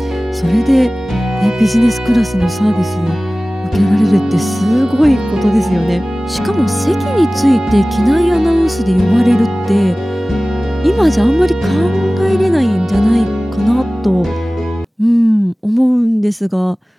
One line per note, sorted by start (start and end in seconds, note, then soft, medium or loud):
0.00 1.05 C#2 medium
0.00 0.12 F#3 soft
0.00 1.10 F#3 soft
0.00 0.10 A#3 soft
0.00 1.16 A#3 soft
0.00 0.43 C#4 medium
0.00 0.12 A#4 medium
0.09 0.42 F#3 soft
0.09 0.43 A#3 soft
0.09 0.43 C#4 soft
0.09 0.43 F#4 medium
0.09 0.42 G#4 medium
0.42 1.09 F#3 medium
0.42 1.09 A#3 medium
0.42 1.16 C#4 medium
0.42 1.09 C#4 medium
0.42 1.10 F#4 medium
0.42 1.10 A#4 medium
1.08 2.36 B1 medium
1.08 1.42 B2 medium
1.08 1.42 F#3 medium
1.08 1.41 F#3 medium
1.08 1.42 B3 medium
1.08 1.42 D#4 medium
1.08 1.40 F#4 medium
1.08 2.43 B4 loud
1.41 3.71 F#3 medium
1.41 1.74 B3 soft
1.41 1.75 D#4 soft
1.41 3.05 D#4 medium
1.41 1.75 F#4 soft
1.74 2.07 F#3 medium
1.74 3.79 B3 medium
1.74 2.08 B3 medium
1.74 2.06 D#4 medium
1.74 2.05 F#4 medium
2.06 2.74 B3 soft
2.06 2.73 D#4 soft
2.06 2.71 F#4 medium
2.40 3.68 F#2 loud
2.40 3.08 G#4 medium
2.73 3.06 B3 soft
2.73 3.07 D#4 soft
2.73 3.06 F#4 medium
3.06 3.72 F#3 medium
3.06 3.73 B3 medium
3.06 3.79 D#4 medium
3.06 3.73 D#4 medium
3.06 3.72 F#4 medium
3.06 3.73 F#4 medium
3.72 5.00 F#2 medium
3.72 4.38 F#2 medium
3.72 4.38 C#3 medium
3.72 6.34 F#3 medium
3.72 4.37 G#3 medium
3.72 4.37 A#3 medium
3.72 4.38 C#4 medium
3.72 5.06 F#4 medium
3.72 4.39 F#4 medium
3.72 4.06 G#4 medium
4.06 4.37 A#3 medium
4.06 4.70 C#4 medium
4.06 5.05 G#4 medium
4.37 4.71 G#3 medium
4.37 4.71 A#3 medium
4.37 5.03 A#3 medium
4.37 4.70 C#4 medium
4.37 4.69 F#4 medium
4.70 5.02 G#3 soft
4.70 5.03 A#3 soft
4.70 5.04 C#4 soft
4.70 5.04 C#4 medium
4.70 5.03 F#4 medium
5.03 6.31 C#2 medium
5.03 5.36 G#3 medium
5.03 5.68 A#3 medium
5.03 5.37 A#3 medium
5.03 5.69 C#4 medium
5.03 5.36 C#4 medium
5.03 5.35 F#4 medium
5.03 5.37 G#4 medium
5.03 5.39 A#4 loud
5.36 5.68 G#3 soft
5.36 5.69 A#3 soft
5.36 5.70 C#4 soft
5.36 5.69 F#4 medium
5.36 5.64 G#4 medium
5.36 5.71 G#4 medium
5.63 5.71 A4 medium
5.69 6.36 G#3 medium
5.69 6.67 A#3 soft
5.69 6.36 A#3 medium
5.69 6.67 C#4 soft
5.69 6.36 C#4 medium
5.69 6.36 F#4 medium
5.69 6.36 G#4 soft
5.69 6.04 A#4 loud
6.03 8.35 G#4 loud
6.35 7.63 F#2 medium
6.35 7.01 F#2 medium
6.35 7.01 C#3 medium
6.35 8.98 F#3 medium
6.35 7.00 G#3 medium
6.35 7.00 A#3 loud
6.35 7.01 C#4 medium
6.35 7.02 F#4 medium
6.35 6.69 G#4 medium
6.68 7.00 A#3 medium
6.68 7.33 C#4 medium
6.68 7.68 G#4 medium
7.00 7.34 G#3 medium
7.00 7.66 A#3 medium
7.00 7.34 A#3 medium
7.00 7.33 C#4 medium
7.00 7.32 F#4 medium
7.33 7.66 G#3 soft
7.33 7.67 A#3 medium
7.33 7.66 C#4 medium
7.33 7.67 C#4 medium
7.33 7.67 F#4 medium
7.67 8.95 C#2 loud
7.67 8.00 G#3 medium
7.67 8.32 A#3 medium
7.67 8.00 A#3 medium
7.67 8.32 C#4 medium
7.67 7.99 C#4 medium
7.67 7.98 F#4 medium
7.67 8.00 G#4 medium
7.99 8.30 G#3 soft
7.99 8.32 A#3 soft
7.99 8.33 C#4 medium
7.99 8.32 F#4 medium
7.99 8.34 G#4 medium
8.32 8.98 G#3 medium
8.32 9.31 A#3 medium
8.32 8.98 A#3 medium
8.32 8.98 C#4 medium
8.32 9.31 C#4 soft
8.32 8.67 F#4 medium
8.32 8.98 F#4 medium
8.32 8.99 G#4 medium
8.65 8.98 A#4 medium
8.98 9.64 F#2 medium
8.98 10.26 F#2 medium
8.98 9.64 C#3 medium
8.98 11.61 F#3 medium
8.98 9.63 G#3 medium
8.98 9.63 A#3 medium
8.98 9.64 C#4 medium
8.98 9.65 F#4 medium
8.98 9.32 G#4 medium
8.98 9.32 A#4 loud
9.31 9.63 A#3 soft
9.31 9.96 C#4 soft
9.31 9.66 G#4 medium
9.31 10.31 G#4 medium
9.63 9.97 G#3 medium
9.63 10.29 A#3 medium
9.63 9.97 A#3 medium
9.63 9.96 C#4 medium
9.63 9.95 F#4 medium
9.63 12.29 A#4 loud
9.97 10.28 G#3 soft
9.97 10.29 A#3 medium
9.97 10.29 C#4 medium
9.97 10.30 C#4 medium
9.97 10.30 F#4 medium
10.30 11.57 C#2 loud
10.30 10.63 G#3 medium
10.30 10.94 A#3 medium
10.30 10.63 A#3 medium
10.30 10.95 C#4 medium
10.30 10.63 C#4 medium
10.30 10.61 F#4 medium
10.30 10.63 G#4 medium
10.62 10.94 G#3 soft
10.62 10.95 A#3 medium
10.62 10.96 C#4 medium
10.62 10.96 F#4 medium
10.62 10.96 G#4 medium
10.95 11.62 G#3 medium
10.95 11.93 A#3 medium
10.95 11.61 A#3 medium
10.95 11.93 C#4 medium
10.95 11.62 C#4 medium
10.95 11.62 F#4 medium
10.95 11.62 G#4 medium
11.61 12.27 F#2 medium
11.61 12.89 F#2 medium
11.61 12.27 C#3 medium
11.61 14.24 F#3 medium
11.61 12.25 G#3 medium
11.61 12.27 A#3 medium
11.61 12.27 C#4 medium
11.61 12.28 F#4 medium
11.61 11.94 G#4 medium
11.94 12.26 A#3 medium
11.94 12.58 C#4 medium
11.94 12.93 G#4 medium
12.27 12.60 G#3 medium
12.27 12.92 A#3 medium
12.27 12.60 A#3 medium
12.27 12.59 C#4 medium
12.27 13.92 F#4 medium
12.27 12.58 F#4 medium
12.59 12.91 G#3 soft
12.59 12.92 A#3 soft
12.59 12.92 C#4 medium
12.59 12.93 C#4 soft
12.59 12.93 F#4 medium
12.92 14.20 C#2 loud
12.92 13.25 G#3 medium
12.92 13.57 A#3 medium
12.92 13.25 A#3 medium
12.92 13.58 C#4 medium
12.92 13.25 C#4 medium
12.92 13.23 F#4 medium
12.92 13.25 G#4 medium
13.25 13.56 G#3 soft
13.25 13.58 A#3 soft
13.25 13.58 C#4 soft
13.25 13.58 F#4 medium
13.25 13.58 G#4 medium
13.58 14.24 G#3 medium
13.58 14.31 A#3 soft
13.58 14.24 A#3 medium
13.58 14.31 C#4 medium
13.58 14.25 C#4 medium
13.58 14.25 F#4 medium
13.58 14.31 G#4 medium
14.24 14.85 E2 loud
14.24 14.85 E3 medium
14.24 14.57 E3 medium
14.24 14.57 B3 medium
14.24 14.57 E4 medium
14.24 14.55 G#4 medium
14.57 14.85 B3 medium
14.57 14.85 B3 soft
14.57 14.85 E4 medium
14.57 14.85 E4 soft
14.57 14.85 G#4 medium